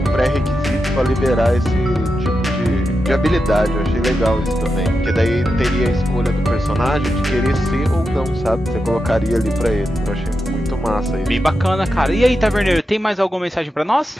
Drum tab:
HH |x-----------x-----------x-----------o-----------x-----------x-----x-----x-----------o-----------|x-----------------------x-----------------------x-----------x-----------x-----------x-----------|x-----------x-----x-----x-----------------------x-----------x-----------x--x--x--x--o-----------|x-----------------------x-----------------------x-----------x-----------x-----------x-----------|
CP |------------------------------------x-----------x-----------------------------------------------|------------------------------------------------x-----------------------------------------------|------------------------------------------------x-----------------------------------------------|------------------------------------------------x-----------------------------------------------|
SD |------------------------------------------------------------------------------------------------|------------------------------------------------------------------------------------r-----------|------------------------------------------------------------------------------------r-----------|------------------------------------------------------------------------------------r-----------|
BD |o-----------------o-----------------o-----------------------o-----------------------o-----------|o-----------------o-----------------o-----------------------o-----------------------------------|o-----------------------------------o-----------------------o-----------------------------------|o-----------------o-----------------o-----------------------o-----------------------------------|

HH |x-----------x-----------x-----------o-----------x-----------x-----x-----x-----------o-----------|x-----------x-----------x-----------x-----------x-----------x-----------x--x--x--x--x--x--x--x--|x-----------x-----x-----x-----------x---x---x---x-----------x-----------x-----------x-----------|x-----------x-----------x-----------x-----------x-----------x-----------x--x--x--x--x--x--x-----|
CP |------------------------------------x-----------x-----------------------------------------------|------------------------------------------------------------------------------------------------|------------------------------------------------------------------------------------------------|------------------------------------------------------------------------------------------------|
SD |------------------------------------------------------------------------------------------------|------------------------------------------------------------------------------------------------|------------------------------------------------------------------------------------------------|------------------------------------------------------------------------------------------------|
BD |o-----------------o-----------------o-----------------------o-----------------------o-----------|------------------------------------------------------------------------------------------------|------------------------------------------------------------------------------------------------|------------------------------------------------------------------------------------------------|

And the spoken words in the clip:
um pré-requisito para liberar esse tipo de, de habilidade. Eu achei legal isso também. Porque daí teria a escolha do personagem de querer ser ou não, sabe? Você colocaria ali para ele. Eu achei muito massa isso. Bem bacana, cara. E aí, Taverneiro, tem mais alguma mensagem para nós?